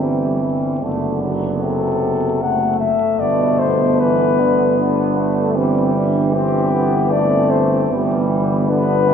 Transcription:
0, 0, Header, 1, 6, 480
1, 0, Start_track
1, 0, Key_signature, 1, "major"
1, 0, Tempo, 797872
1, 486, Time_signature, 3, 2, 24, 8
1, 2400, Tempo, 783290
1, 5554, End_track
2, 0, Start_track
2, 0, Title_t, "Flugelhorn"
2, 0, Program_c, 0, 56
2, 0, Note_on_c, 0, 67, 45
2, 242, Note_off_c, 0, 67, 0
2, 966, Note_on_c, 0, 69, 49
2, 1457, Note_on_c, 0, 78, 56
2, 1466, Note_off_c, 0, 69, 0
2, 1680, Note_off_c, 0, 78, 0
2, 1683, Note_on_c, 0, 76, 53
2, 1925, Note_on_c, 0, 74, 59
2, 1934, Note_off_c, 0, 76, 0
2, 2161, Note_on_c, 0, 72, 56
2, 2170, Note_off_c, 0, 74, 0
2, 2408, Note_on_c, 0, 71, 56
2, 2417, Note_off_c, 0, 72, 0
2, 3123, Note_off_c, 0, 71, 0
2, 3834, Note_on_c, 0, 67, 65
2, 4316, Note_on_c, 0, 74, 72
2, 4325, Note_off_c, 0, 67, 0
2, 4556, Note_on_c, 0, 72, 56
2, 4565, Note_off_c, 0, 74, 0
2, 4799, Note_off_c, 0, 72, 0
2, 5272, Note_on_c, 0, 71, 69
2, 5554, Note_off_c, 0, 71, 0
2, 5554, End_track
3, 0, Start_track
3, 0, Title_t, "French horn section"
3, 0, Program_c, 1, 60
3, 0, Note_on_c, 1, 60, 31
3, 475, Note_off_c, 1, 60, 0
3, 479, Note_on_c, 1, 59, 37
3, 1426, Note_off_c, 1, 59, 0
3, 1458, Note_on_c, 1, 57, 38
3, 1918, Note_off_c, 1, 57, 0
3, 1927, Note_on_c, 1, 59, 45
3, 3357, Note_on_c, 1, 60, 49
3, 3360, Note_off_c, 1, 59, 0
3, 3593, Note_on_c, 1, 62, 46
3, 3597, Note_off_c, 1, 60, 0
3, 3833, Note_off_c, 1, 62, 0
3, 3840, Note_on_c, 1, 60, 40
3, 4207, Note_off_c, 1, 60, 0
3, 4311, Note_on_c, 1, 60, 43
3, 4788, Note_off_c, 1, 60, 0
3, 4796, Note_on_c, 1, 59, 49
3, 5019, Note_off_c, 1, 59, 0
3, 5026, Note_on_c, 1, 59, 48
3, 5266, Note_on_c, 1, 62, 41
3, 5269, Note_off_c, 1, 59, 0
3, 5554, Note_off_c, 1, 62, 0
3, 5554, End_track
4, 0, Start_track
4, 0, Title_t, "Trombone section"
4, 0, Program_c, 2, 61
4, 2, Note_on_c, 2, 55, 37
4, 238, Note_off_c, 2, 55, 0
4, 245, Note_on_c, 2, 55, 34
4, 482, Note_off_c, 2, 55, 0
4, 494, Note_on_c, 2, 57, 38
4, 731, Note_off_c, 2, 57, 0
4, 733, Note_on_c, 2, 54, 33
4, 1452, Note_off_c, 2, 54, 0
4, 1456, Note_on_c, 2, 57, 38
4, 2775, Note_off_c, 2, 57, 0
4, 2879, Note_on_c, 2, 59, 49
4, 3114, Note_off_c, 2, 59, 0
4, 3117, Note_on_c, 2, 57, 43
4, 3356, Note_off_c, 2, 57, 0
4, 3357, Note_on_c, 2, 55, 44
4, 3834, Note_on_c, 2, 60, 45
4, 3839, Note_off_c, 2, 55, 0
4, 4070, Note_on_c, 2, 59, 49
4, 4079, Note_off_c, 2, 60, 0
4, 4315, Note_on_c, 2, 57, 46
4, 4318, Note_off_c, 2, 59, 0
4, 4800, Note_off_c, 2, 57, 0
4, 4800, Note_on_c, 2, 55, 42
4, 5271, Note_off_c, 2, 55, 0
4, 5273, Note_on_c, 2, 59, 43
4, 5554, Note_off_c, 2, 59, 0
4, 5554, End_track
5, 0, Start_track
5, 0, Title_t, "Euphonium"
5, 0, Program_c, 3, 58
5, 6, Note_on_c, 3, 52, 30
5, 490, Note_off_c, 3, 52, 0
5, 498, Note_on_c, 3, 50, 32
5, 976, Note_on_c, 3, 48, 40
5, 985, Note_off_c, 3, 50, 0
5, 1763, Note_off_c, 3, 48, 0
5, 1934, Note_on_c, 3, 47, 39
5, 2383, Note_off_c, 3, 47, 0
5, 2411, Note_on_c, 3, 52, 50
5, 2648, Note_on_c, 3, 50, 43
5, 2657, Note_off_c, 3, 52, 0
5, 2879, Note_off_c, 3, 50, 0
5, 2883, Note_on_c, 3, 50, 42
5, 3360, Note_on_c, 3, 52, 47
5, 3369, Note_off_c, 3, 50, 0
5, 4795, Note_off_c, 3, 52, 0
5, 4799, Note_on_c, 3, 52, 44
5, 5284, Note_on_c, 3, 50, 57
5, 5293, Note_off_c, 3, 52, 0
5, 5519, Note_on_c, 3, 48, 47
5, 5528, Note_off_c, 3, 50, 0
5, 5554, Note_off_c, 3, 48, 0
5, 5554, End_track
6, 0, Start_track
6, 0, Title_t, "Tuba"
6, 0, Program_c, 4, 58
6, 0, Note_on_c, 4, 31, 33
6, 464, Note_off_c, 4, 31, 0
6, 492, Note_on_c, 4, 30, 38
6, 1739, Note_off_c, 4, 30, 0
6, 1925, Note_on_c, 4, 31, 42
6, 4780, Note_off_c, 4, 31, 0
6, 4801, Note_on_c, 4, 31, 55
6, 5554, Note_off_c, 4, 31, 0
6, 5554, End_track
0, 0, End_of_file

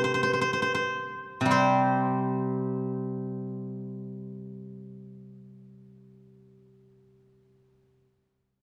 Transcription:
0, 0, Header, 1, 2, 480
1, 0, Start_track
1, 0, Tempo, 953895
1, 217, Tempo, 1079137
1, 697, Time_signature, 2, 2, 24, 8
1, 697, Tempo, 1134216
1, 1177, Tempo, 1090909
1, 2617, Tempo, 1127820
1, 3767, End_track
2, 0, Start_track
2, 0, Title_t, "Guzheng"
2, 0, Program_c, 0, 107
2, 0, Note_on_c, 0, 48, 47
2, 0, Note_on_c, 0, 67, 58
2, 0, Note_on_c, 0, 70, 56
2, 20, Note_on_c, 0, 72, 42
2, 69, Note_off_c, 0, 72, 0
2, 71, Note_on_c, 0, 72, 35
2, 113, Note_off_c, 0, 72, 0
2, 115, Note_on_c, 0, 72, 37
2, 166, Note_off_c, 0, 72, 0
2, 168, Note_on_c, 0, 72, 32
2, 206, Note_off_c, 0, 72, 0
2, 208, Note_on_c, 0, 72, 38
2, 215, Note_off_c, 0, 48, 0
2, 260, Note_off_c, 0, 72, 0
2, 261, Note_on_c, 0, 72, 33
2, 300, Note_off_c, 0, 72, 0
2, 301, Note_on_c, 0, 72, 38
2, 355, Note_off_c, 0, 72, 0
2, 357, Note_on_c, 0, 72, 35
2, 530, Note_off_c, 0, 67, 0
2, 592, Note_off_c, 0, 70, 0
2, 652, Note_on_c, 0, 48, 31
2, 672, Note_on_c, 0, 55, 33
2, 695, Note_on_c, 0, 60, 32
2, 697, Note_off_c, 0, 72, 0
2, 698, Note_on_c, 0, 72, 45
2, 2104, Note_off_c, 0, 72, 0
2, 2910, Note_off_c, 0, 60, 0
2, 3299, Note_off_c, 0, 55, 0
2, 3520, Note_off_c, 0, 48, 0
2, 3767, End_track
0, 0, End_of_file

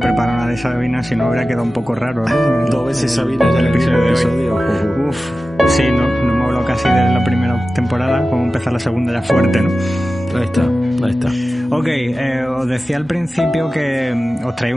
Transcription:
0, 0, Header, 1, 2, 480
1, 0, Start_track
1, 0, Key_signature, 2, "minor"
1, 0, Tempo, 1183432
1, 15, Time_signature, 3, 2, 24, 8
1, 494, Tempo, 1100917
1, 2414, Tempo, 1265823
1, 2894, Tempo, 1212121
1, 3854, Tempo, 1257862
1, 4334, Tempo, 1339286
1, 4814, Tempo, 1477833
1, 5294, Tempo, 1354402
1, 5735, End_track
2, 0, Start_track
2, 0, Title_t, "Grand piano"
2, 0, Program_c, 0, 0
2, 0, Control_c, 0, 64, 127
2, 6, Note_on_c, 0, 78, 77
2, 14, Note_on_c, 0, 33, 40
2, 22, Control_c, 0, 64, 0
2, 104, Control_c, 0, 64, 127
2, 485, Note_on_c, 0, 76, 54
2, 489, Note_off_c, 0, 78, 0
2, 489, Note_on_c, 0, 49, 33
2, 969, Note_on_c, 0, 74, 76
2, 974, Note_off_c, 0, 76, 0
2, 977, Note_on_c, 0, 64, 38
2, 981, Note_on_c, 0, 69, 38
2, 1261, Note_off_c, 0, 49, 0
2, 1436, Note_off_c, 0, 33, 0
2, 1436, Note_off_c, 0, 64, 0
2, 1438, Note_off_c, 0, 69, 0
2, 1448, Note_on_c, 0, 73, 73
2, 1450, Note_off_c, 0, 74, 0
2, 1457, Note_on_c, 0, 40, 43
2, 1460, Control_c, 0, 64, 0
2, 1516, Control_c, 0, 64, 127
2, 1677, Note_on_c, 0, 71, 70
2, 1689, Note_off_c, 0, 73, 0
2, 1927, Note_on_c, 0, 67, 35
2, 1929, Note_on_c, 0, 64, 35
2, 1929, Note_on_c, 0, 76, 28
2, 1938, Note_on_c, 0, 85, 31
2, 1954, Note_on_c, 0, 88, 29
2, 1967, Note_on_c, 0, 91, 27
2, 2395, Note_off_c, 0, 67, 0
2, 2396, Note_off_c, 0, 64, 0
2, 2396, Note_off_c, 0, 76, 0
2, 2397, Note_off_c, 0, 40, 0
2, 2400, Note_off_c, 0, 85, 0
2, 2403, Note_on_c, 0, 73, 86
2, 2405, Note_off_c, 0, 71, 0
2, 2408, Note_off_c, 0, 88, 0
2, 2412, Note_on_c, 0, 57, 38
2, 2412, Note_on_c, 0, 64, 37
2, 2412, Note_on_c, 0, 66, 36
2, 2413, Note_on_c, 0, 38, 49
2, 2415, Note_off_c, 0, 91, 0
2, 2417, Note_on_c, 0, 61, 38
2, 2420, Control_c, 0, 64, 0
2, 2479, Control_c, 0, 64, 127
2, 2878, Note_off_c, 0, 57, 0
2, 2879, Note_off_c, 0, 38, 0
2, 2879, Note_on_c, 0, 78, 88
2, 2880, Note_off_c, 0, 61, 0
2, 2880, Note_off_c, 0, 64, 0
2, 2880, Note_off_c, 0, 66, 0
2, 2888, Note_on_c, 0, 42, 44
2, 2889, Note_off_c, 0, 73, 0
2, 2900, Control_c, 0, 64, 0
2, 2956, Control_c, 0, 64, 127
2, 3363, Note_off_c, 0, 78, 0
2, 3365, Note_on_c, 0, 76, 66
2, 3371, Note_on_c, 0, 64, 29
2, 3375, Note_on_c, 0, 68, 33
2, 3835, Note_off_c, 0, 42, 0
2, 3839, Note_off_c, 0, 64, 0
2, 3840, Note_off_c, 0, 68, 0
2, 3848, Note_on_c, 0, 73, 70
2, 3851, Note_off_c, 0, 76, 0
2, 3857, Note_on_c, 0, 59, 32
2, 3859, Note_on_c, 0, 42, 42
2, 3859, Note_on_c, 0, 64, 32
2, 3859, Note_on_c, 0, 66, 33
2, 3860, Note_on_c, 0, 61, 31
2, 3861, Control_c, 0, 64, 0
2, 3929, Control_c, 0, 64, 127
2, 4321, Note_off_c, 0, 59, 0
2, 4322, Note_off_c, 0, 42, 0
2, 4322, Note_off_c, 0, 61, 0
2, 4323, Note_on_c, 0, 71, 55
2, 4325, Note_off_c, 0, 64, 0
2, 4325, Note_off_c, 0, 66, 0
2, 4331, Note_on_c, 0, 47, 40
2, 4332, Note_off_c, 0, 73, 0
2, 4341, Control_c, 0, 64, 0
2, 4416, Control_c, 0, 64, 127
2, 4816, Note_on_c, 0, 59, 26
2, 5290, Note_off_c, 0, 71, 0
2, 5294, Note_on_c, 0, 76, 64
2, 5306, Note_on_c, 0, 62, 29
2, 5307, Note_on_c, 0, 66, 29
2, 5588, Note_off_c, 0, 59, 0
2, 5735, Note_off_c, 0, 47, 0
2, 5735, Note_off_c, 0, 62, 0
2, 5735, Note_off_c, 0, 66, 0
2, 5735, Note_off_c, 0, 76, 0
2, 5735, End_track
0, 0, End_of_file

